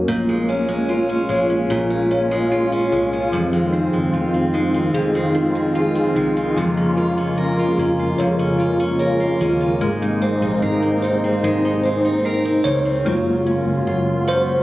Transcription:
Already playing: A#3 C#4 F#4 A#4
0.08 A#1 A#2 G#3 A#3 F4
0.29 G#3
0.49 C#4 C#5
0.69 G#3
0.89 F4
1.09 C#4
1.29 A#1 G#3 C#5
1.50 C#4
1.70 A#1 A#2 F4
1.90 G#3
2.11 C#4 C#5
2.31 G#3
2.52 F4
2.72 C#4
2.92 C2 G#3 C#5
3.13 C#4
3.32 F1 F2 D#3 F3 C4
3.53 G#3
3.73 C4 D#4
3.93 F#1 G#3
4.12 F1 C4 F4
4.34 C4
4.54 G#3 D#4
4.74 C4
4.93 F1 F2 G#4
5.15 G#3
5.35 C4 D#4
5.55 G#3
5.75 F4 G#4
5.95 C4
6.15 C2 G#3 D#4
6.37 C4
6.56 F1 F2 C#3 F3 A#3
6.77 C#4
6.97 F4
7.18 C#4
7.38 C#4 A#4
7.59 F4
7.78 F1 C#4 F4
7.99 F4
8.18 F1 F2 C#5
8.39 C#4
8.59 F4
8.80 C#4
8.99 A#4 C#5
9.20 F4
9.40 D#2 C#4 F4
9.61 F4
9.81 G#1 C3 G#3 D#4
10.02 D#4
10.22 C4 C5
10.41 A#1 D#4
10.62 G#1 D#4 A#4
10.82 C4
11.03 D#4 C5
11.24 C4
11.43 G#1 G#3 D#4
11.65 D#4
11.84 C4 C5
12.05 D#4
12.25 D#4 A#4
12.45 C4
12.64 C#2 D#4 C5 C#5
12.85 C4
13.05 F#1 C#3 F#3 G#3 A#3 F4
13.47 C#4
13.65 F#1
13.85 F#1 F4
14.28 C#4 C5

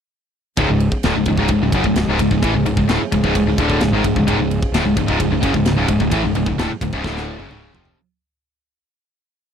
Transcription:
0.57 C#1 C#2 G#2 F3 G#3 C#4 G#4, kick, ride
0.69 C#1 C#2 G#2
0.80 ride
0.92 kick
1.03 D1 D2 A2, snare, ride
1.15 C#1 C#2 G#2
1.25 C#1 C#2 G#2, kick, ride
1.37 C#1 C#2 G#2, kick
1.48 C#1 C#2 G#2, kick, ride
1.61 C#1 C#2 G#2
1.72 F#1 F#2 C#3, kick, ride
1.84 C#1 C#2 G#2, kick
1.96 C#1 C#2 G#2, snare, ride
2.07 C#1 C#2 G#2
2.19 C#1 C#2 G#2, kick, ride
2.31 C#1 C#2 G#2, kick
2.42 A1 A2 E3, kick, ride
2.53 C#1 C#2 G#2
2.65 C#1 C#2 G#2, ride
2.77 C#1 C#2 G#2, kick
2.87 D1 D2 A2, snare, ride
3.00 muted picked electric bass stroke, muted distorted electric guitar stroke, muted overdriven electric guitar stroke
3.12 C#1 C#2 G#2, kick, ride
3.23 C#1 C#2 G#2, kick
3.35 C#1 C#2 G#2, kick, ride
3.45 C#1 C#2 G#2
3.58 D1 D2 A2 D3, kick, ride
3.70 kick
3.81 C#1 C#2 G#2, snare, ride
3.92 G#1 G#2 D#3
4.04 C#1 C#2 G#2, kick, ride
4.15 C#1 C#2 G#2, kick
4.27 C#1 C#2 G#2, kick, ride
4.37 C#1 C#2 G#2
4.51 ride
4.63 kick
4.72 D1 D2 A2, snare, ride
4.84 C#1 C#2 G#2
4.96 C#1 C#2 G#2, kick, ride
5.08 C#1 C#2 G#2, kick
5.20 C#1 C#2 G#2, kick, ride
5.30 C#1 C#2 G#2
5.43 F#1 F#2 C#3, kick, ride
5.54 C#1 C#2 G#2, kick
5.65 C#1 C#2 G#2, snare, ride
5.76 C#1 C#2 G#2
5.88 C#1 C#2 G#2, kick, ride
6.00 C#1 C#2 G#2, kick
6.11 A1 A2 E3, kick, ride
6.25 C#1 C#2 G#2
6.35 C#1 C#2 G#2, ride
6.46 C#1 C#2 G#2, kick
6.58 D1 D2 A2, snare, ride
6.70 muted picked electric bass stroke, muted distorted electric guitar stroke, muted overdriven electric guitar stroke
6.81 C#1 C#2 G#2, kick, ride
6.93 C#1 C#2 G#2, kick
7.04 D1 D2 A2 D3, kick, snare
7.17 snare
7.39 F#1 F#2 C#3, high tom
7.50 C#1 C#2 G#2 C#3, mid tom
7.72 F1 F2 C3 F3, floor tom
7.85 floor tom

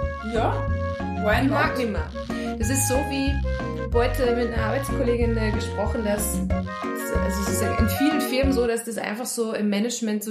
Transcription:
Already playing: C#5
0.02 C#2, bombo low, long guiro
0.20 F5, high conga
0.34 G#1 C#4 F4 G#4 F5, bombo rim, high conga, short guiro
0.51 C#5, short guiro
0.67 F2 C#5, bombo low, high conga, long guiro
0.99 F2 C#4 F4 G#4 G#5, bombo rim, low conga, short guiro
1.16 F5, low conga, short guiro
1.32 A#1 F5, bombo low, long guiro
1.49 D#5, high conga
1.63 F2 C#4 F4 A#4 C#5, bombo rim, high conga, short guiro
1.81 C5, short guiro
1.97 C#2 A#4, bombo low, high conga, long guiro
2.13 C#5, high conga
2.29 C#2 C#4 F4 A#4 D#5, bombo rim, high conga, short guiro
2.45 F5, high conga, short guiro
2.62 G#1 G#5, bombo low, long guiro
2.78 high conga
2.94 D#2 C4 D#4 G#4, bombo rim, high conga, short guiro
3.12 short guiro
3.27 C2, bombo low, high conga, long guiro
3.45 C5
3.59 C2 C4 D#4 A#4, bombo rim, high conga, short guiro
3.76 C5, short guiro
3.92 F#1 D#5, bombo low, long guiro
4.08 high conga
4.24 C#2 C#4 F#4 A#4 F5, bombo rim, high conga, short guiro
4.41 D#5, short guiro
4.56 A#1 C#5, bombo low, high conga, long guiro
4.88 A#1 C#4 F#4 A#4, bombo rim, high conga, short guiro
5.04 C5, bombo rim, short guiro
5.21 A#1 A#4, bombo low, long guiro
5.37 high conga
5.53 F2 C#4 F4 A#4, bombo rim, high conga, short guiro
5.69 short guiro
5.85 C#2, bombo low, high conga, long guiro
6.02 high conga
6.17 C#2 C#4 F4 C5, bombo rim, low conga, short guiro
6.34 low conga, short guiro
6.50 F#2 C#5 F5, bombo low, cowbell, high conga, low conga, long guiro
6.66 C5 D#5
6.82 C#4 F#4 A#4, bombo rim, cowbell, high conga, short guiro
6.99 A#4 C#5, short guiro
7.14 C#2, bombo low, cowbell, high conga, low conga, long guiro
7.46 F#2 C#4 F#4 A#4, bombo rim, cowbell, high conga, low timbale, short guiro
7.63 C#5 F5, short guiro
7.78 F#2, bombo low, cowbell, long guiro
7.96 D#5 F#5
8.11 C#4 F#4 A#4, bombo rim, cowbell, high conga, short guiro
8.27 G#4, short guiro
8.43 C#2 F#4, bombo low, cowbell, high conga, low conga, long guiro

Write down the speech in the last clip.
Ja, why not? Ich mag nicht mehr. Das ist so wie, heute mit einer Arbeitskollegin äh, gesprochen, dass also es ist ja in vielen Firmen so, dass das einfach so im Management so